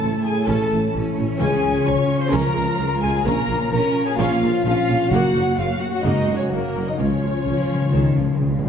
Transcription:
Already playing: A2 A3 C#4 E4 A4 C#5 A5
0.01 A1 E3 E4
0.18 E5
0.23 G#4 G#5
0.33 C#5
0.46 A1 E3 C#4 A4 A5
0.64 C#4
0.70 A1 A3
0.79 C#5
0.93 A1 E3 C#4 E4
1.10 E5
1.16 A1 A3
1.26 C#5
1.39 C#2 C#3 C#4 F4 G#4 G#5
1.58 C#4
1.63 C#2 G#3
1.73 C#5
1.85 C#2 F3 F4 C#5 C#6
2.03 F5
2.20 C5 C6
2.31 C#2 F3 C#4 A#4 A#5
2.51 G#3 C#4
2.56 C#2
2.67 C#5
2.78 C#2 F3 G#3
2.96 F5
3.00 C#2 G#3 G#4 G#5
3.11 C#5
3.24 A#1 A#2 A#3 C#4 A#4 A#5
3.41 C#4
3.48 A#1 A#3
3.56 C#5
3.71 A#1 F3 C#4 F4 A#4 A#5
3.86 F5
4.02 G#4 C#5 G#5
4.07 G#5
4.16 A#1 F3 A#3 C#4 F4 F5
4.32 C#4
4.41 A#1 A#3
4.48 C#5
4.63 A#1 F3 C#4 F4 F5
4.79 F5
4.88 A#1 A#3
4.95 C#5
5.09 F#1 F#2 A#3 F#4 F#5
5.13 A#3
5.26 C#4
5.33 F#1 F#3
5.56 F#1 C#3 F4 C#5 F5
5.79 F#4 F#5
5.89 F#4 C#5 F#5
5.93 F#5
6.02 F#1 C#3 G#3 A#3 D#4 D#5
6.20 C#4
6.27 F#1 F#3
6.34 C#4 A#4 C#5
6.50 F#1 C#3 F#3 A#3 A#4
6.67 F#5
6.75 F#1 F#3
6.83 C#5 D#5
6.88 D#4 D#5
6.98 C#2 C#3 F3 G#3 C#4 F4 C#5
7.13 C#3 C#4
7.21 C#2 F3
7.28 C#3 G#4
7.37 C#3
7.45 C#2 C#3 F3 C#5
7.53 C#3
7.60 C#3 F5
7.67 C#3
7.75 C#3 C#5
7.81 C#3
7.89 C#2 C#3 G#3
7.93 C#3 D#3
8.05 C#3 C#4
8.12 C#2 C#3
8.16 C#2 C#3 F3
8.22 G#4
8.26 C#3 F3
8.35 C#3
8.39 C#2 C#3 C#5
8.50 C#3 F5
8.59 C#3
8.63 C#2 F3

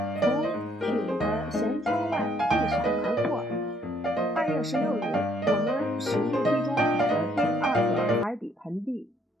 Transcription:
Already playing: G2 D5 F5
0.16 D#5
0.22 D#3 A#3 D#4 A#4 D5
0.43 C5 D#5
0.54 G#2
0.81 G4 A#4
0.88 G#3 C4 D#4
1.08 G#4 C5
1.20 D#2 C5 D#5
1.54 G#3 C4 D#4
1.86 G#2 B4 F5
2.12 D#5 G5
2.19 G#3 B3 D#4
2.39 F5 G#5
2.50 D#2 D#5 G5
2.72 D5 F5
2.84 G#3 B3 D#4 B4 D#5
3.04 B4 D#5
3.17 A#2 A#4 D5
3.50 F3 A#3 F4
3.83 F2
4.04 D5 F5
4.16 F3 A#3 F4 C5 D#5
4.36 D5 F5
4.48 D#3 A#4 D#5
4.74 D5 F5
4.81 G3 A#3 D#4
5.02 D#5 G5
5.14 G2 D5 F5
5.42 D#5
5.47 D#3 A#3 D#4 A#4 D5
5.67 C5 D#5
5.79 G#2 C4
6.06 G4 A#4
6.11 A#2 D4
6.33 G#4 C5
6.45 C3 D#4 C5 D#5
6.77 A#2 D4 D#5 G5
6.99 D5 F5
7.09 G#2 B4 D#5
7.38 D5 F5
7.43 D#3 B3 D#4
7.64 D#5 G5
7.75 A#2 G3 A#3 D#4 D5 F5
7.96 C5 D#5
8.09 A#2 G#3 A#3 F4 A#4 D5

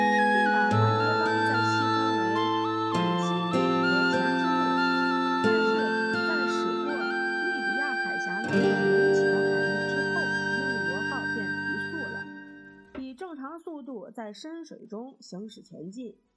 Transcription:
Already playing: G#3 B3 E4 G#4 G#5 A#6
0.18 G#6
0.46 F#6
0.70 A2 A5 E6
1.00 F6
1.26 E4 G6
1.54 F6
1.82 E6
2.35 C6
2.65 E6
2.92 F3 A5 C6
3.23 D6
3.51 C4 F4 G4 E6
3.83 F6
4.13 C4 G6
4.44 E6
4.77 F6
5.01 F6
5.11 E6
5.43 A3 F6
5.79 G6
6.13 F4 F6
6.51 E6
6.89 G5 G6
7.01 F6
7.11 G6
8.44 G2
8.48 D3 A#5 G6
8.53 G3 A#3
8.60 D4 G4

